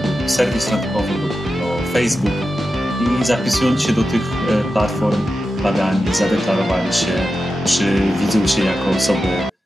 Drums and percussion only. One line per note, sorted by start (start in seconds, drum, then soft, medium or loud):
0.04 snare loud
0.04 open hi-hat medium
0.20 kick medium
0.36 open hi-hat medium
0.52 kick medium
0.67 snare loud
0.67 open hi-hat medium
0.99 kick loud
0.99 open hi-hat medium
1.31 snare medium
1.31 open hi-hat medium
1.47 kick medium
1.62 open hi-hat medium
1.79 kick medium
1.95 snare medium
1.95 open hi-hat medium
2.26 kick loud
2.26 open hi-hat medium
2.58 snare loud
2.58 open hi-hat medium
2.74 kick medium
2.90 open hi-hat medium
3.06 kick medium
3.22 snare loud
3.22 open hi-hat medium
3.53 kick loud
3.53 open hi-hat medium
3.85 snare loud
3.85 open hi-hat medium
4.01 kick medium
4.16 open hi-hat medium
4.32 kick medium
4.48 snare loud
4.48 open hi-hat medium
4.80 kick loud
4.80 open hi-hat medium
5.12 snare loud
5.12 open hi-hat soft
5.28 kick medium
5.44 open hi-hat medium
5.59 kick medium
5.75 snare loud
5.75 open hi-hat soft
5.91 snare medium
6.07 kick loud
6.07 crash loud
6.07 crash medium
6.22 crash medium
6.38 snare loud
6.38 crash medium
6.54 crash soft
6.70 kick loud
6.70 crash medium
6.86 crash medium
7.02 snare loud
7.02 crash medium
7.18 kick loud
7.18 crash medium
7.34 crash medium
7.50 crash medium
7.66 snare loud
7.66 crash medium
7.82 crash soft
7.97 kick loud
7.97 crash medium
8.14 crash medium
8.29 snare loud
8.29 crash medium
8.45 kick loud
8.45 crash medium
8.61 crash medium
8.77 crash medium
8.92 snare loud
8.92 crash medium
9.08 crash medium
9.24 kick loud
9.24 crash medium
9.40 crash medium